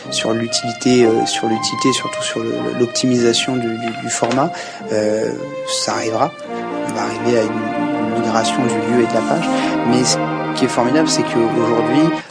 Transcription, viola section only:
X:1
M:6/8
L:1/8
Q:3/8=40
K:Bb
V:1 name="Viola section"
z2 [EG] z2 [EG] | z2 [CF] z2 [CF] | D6 | E6 |]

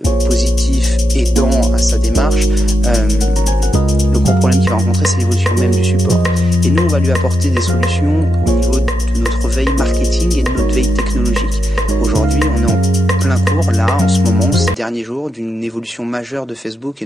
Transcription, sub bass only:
X:1
M:4/4
L:1/8
Q:"Swing 16ths" 1/4=114
K:Bbm
V:1 name="Sub bass" clef=bass
B,,,8 | A,,,6 D,,2 | G,,6- G,, F,,- | F,,8 |
B,,,8 | A,,,6 D,,2 | G,,6- G,, F,, |]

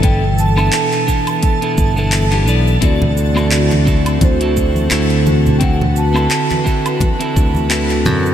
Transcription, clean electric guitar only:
X:1
M:4/4
L:1/16
Q:"Swing 16ths" 1/4=86
K:Dmix
V:1 name="Clean electric guitar"
[B,DEA] z2 [B,DEA]3 [B,DEA]3 [B,DEA]2 [B,DEA]2 [B,DEG] [B,DEd]2 | [CEFA] z2 [CEFA]3 [CEFA]3 [CEFA]3 [CEFA]4 | [CEFA] z2 [CEFA]3 [CEFA]3 [CEFA]3 [CEFA]4 |]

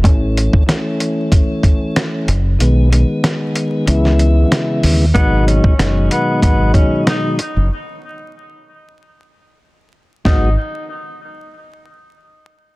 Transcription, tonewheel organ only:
X:1
M:4/4
L:1/8
Q:"Swing 16ths" 1/4=94
K:Alyd
V:1 name="Tonewheel organ" clef=bass
[E,A,C]2 [E,A,C]4- [E,A,C] z | [D,G,B,] [D,G,B,]3 [C,E,G,B,E]4 | [K:G#m] [B,,D,F,G,D]2 [B,,D,F,G,D]4- [B,,D,F,G,D] z | z8 |
[D,F,G,B,F] z6 z |]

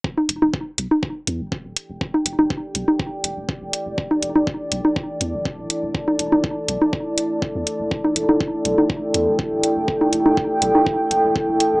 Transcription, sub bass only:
X:1
M:4/4
L:1/16
Q:1/4=122
K:Em
V:1 name="Sub bass" clef=bass
z2 E,,, E,,, z2 B,,, z3 E,, E,,, z D,,, z E,,, | z2 E,,, E,,, z2 B,,, z3 E,,, E,,, z E,,, z E,,, | z2 E,,, E,,, z2 B,,, z3 E,, E,,, z D,,, z E,,, | z2 E,,, E,,, z2 B,,, z6 E,, z E,,, |
z2 E,,, E,,, z2 B,,, z3 E,, E,,, z D,,, z E,,, | z2 E,,, E,,, z2 B,,, z3 E,,, E,,, z E,,, z E,,, |]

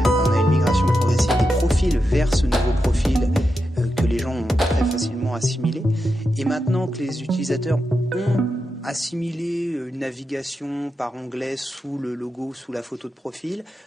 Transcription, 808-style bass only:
X:1
M:4/4
L:1/16
Q:1/4=145
K:Em
V:1 name="808-style bass" clef=bass
B,,,2 F,,4 F,,4- F,, B,,,2 B,,,3 | E,,,3 B,,,3/2 E,,,3/2 E,,,2 G,,,3 E,,,2 G,,,2 G,, | z16 | z16 |
z16 | z16 | z16 |]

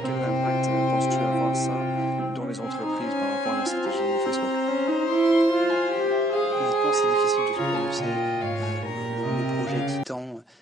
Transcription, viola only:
X:1
M:6/8
L:1/16
Q:3/8=48
K:Fm
V:1 name="Viola"
C =E F E G F E G F E C D | C E D2 C F G2 C2 D E | =E2 F2 G2 A6 | F6 G6 |]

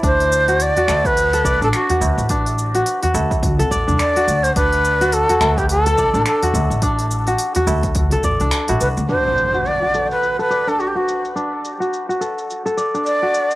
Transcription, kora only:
X:1
M:4/4
L:1/16
Q:"Swing 16ths" 1/4=106
K:Dmix
V:1 name="Kora"
D3 F z F A3 A d D2 F3 | D3 F z F A3 A d D2 F3 | D3 F z F A3 A d D2 F3 | D3 F z F A3 A d D2 F3 |
D3 F z F A3 A d D2 F3 | D3 F z F A3 A d D2 F3 |]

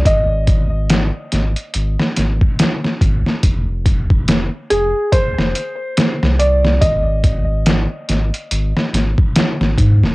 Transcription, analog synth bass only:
X:1
M:4/4
L:1/16
Q:"Swing 16ths" 1/4=71
K:Ablyd
V:1 name="Analog synth bass" clef=bass
A,,,4- A,,, z A,,, z A,,, z A,,, z3 A,,, z | F,,,4- F,,, z F,,, z2 F,,, z3 C,,3 | A,,,4- A,,, z A,,, z A,,, z A,,, z2 A,,, A,, E,,, |]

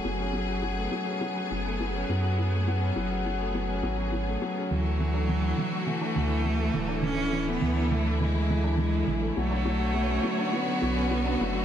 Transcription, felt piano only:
X:1
M:4/4
L:1/16
Q:1/4=103
K:F#m
V:1 name="Felt piano" clef=bass
F, C F, F F, A, F, C F, F F, A, F, C F, F | F, A, F, C F, F F, A, F, C F, F F, A, F, C | E, A, E, D E, E E, A, E, D E, E E, A, E, D | E, E E, A, E, D E, E E, A, E, D E, E E, A, |
F, D F, F F, C F, D F, F F, C F, D F, F |]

